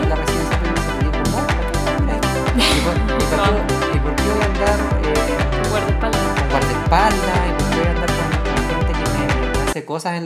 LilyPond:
<<
  \new Staff \with { instrumentName = "Synth arpeggio sound" } { \time 4/4 \key g \major \tempo 4 = 123 g'16 b'16 g'16 d'16 g16 d'16 g'16 b'16 g'16 d'16 g16 d'16 g'16 b'16 g'16 d'16 | g16 d'16 g'16 c''16 g'16 d'16 g16 d'16 g'16 c''16 g'16 d'16 g16 d'16 g'16 c''16 | g'16 d'16 g16 d'16 g'16 c''16 g'16 d'16 g16 d'16 d''16 b'16 d''16 fis'16 r16 g'16 | g'16 d'16 g16 d'16 g'16 b'16 g'16 d'16 g16 d'16 g'16 b'16 g'16 d'16 g16 d'16 |
g'16 b'16 g'16 d'16 g16 d'16 g'16 b'16 g'16 d'16 g16 d'16 g'16 b'16 g'16 d'16 | }
  \new Staff \with { instrumentName = "Synth pluck" } { \time 4/4 \key g \major <b e' g' d''>16 r16 <b e' g' d''>16 r8 <b e' g' b'>16 r8. <b e' g' d''>8 r16 <b e' g' d''>8. <c' e' g' d''>16~ | <c' e' g' d''>16 r16 <c' e' g' d''>16 r8 <c' e' g' c''>16 r8. <c' e' g' d''>8 r16 <c' e' g' d''>8. <c' e' g' d''>16~ | <c' e' g' d''>16 r16 <c' e' g' d''>16 r8 <c' e' g' c''>16 r8. <c' e' g' d''>16 <c' e' g' e''>8 r16 <c' e' g' d''>16 r8 | r8 <b e' g' d''>16 r8 <b e' g' b'>16 r8. <b e' g' d''>8 r16 <b e' g' d''>8. <b e' g' d''>16~ |
<b e' g' d''>16 r16 <b e' g' d''>16 r8 <b e' g' b'>16 r8. <b e' g' d''>8 r16 <b e' g' d''>8. <c' e' g' d''>16 | }
  \new Staff \with { instrumentName = "Supersaw synth" } { \time 4/4 \key g \major << { <g d' b'>1 | <c c'>1~ | <c c'>1 | <g b'>1~ |
<g b'>1 | } \\ { e'1~ | e'1~ | e'1~ | e'1~ |
e'1 | } >> }
  \new Staff \with { instrumentName = "Analog synth bass" } { \clef bass \time 4/4 \key g \major r8 g,,8 r8 g,,8 r8 e,,8 r8 g,,8 | r8 c,8 r8 c,8 r8 g,,8 r8 c,8 | r8 c,8 r8 c,8 r8 g,,8 r8 g,,8 | r8 g,,8 r8 g,,8 r8 e,,8 r8 g,,8 |
r8 g,,8 r8 g,,8 r8 e,,8 r8 g,,8 | }
  \new DrumStaff \with { instrumentName = "Drums" } \drummode { \time 4/4 bd8 hho8 <hc bd>8 <hc hho>8 bd8 hho8 <hc bd>8 hho8 | bd8 hho8 <hc bd>8 hho8 bd8 hho8 <hc bd>8 hho8 | bd8 hho8 <hc bd>8 <hc hho>8 bd8 hho8 <hc bd>8 hho8 | bd8 hho8 <hc bd>8 hho8 bd8 hho8 <hc bd>8 hho8 |
bd8 hho8 <hc bd>8 <hc hho>8 bd8 hho8 <hc bd>8 hho8 | }
>>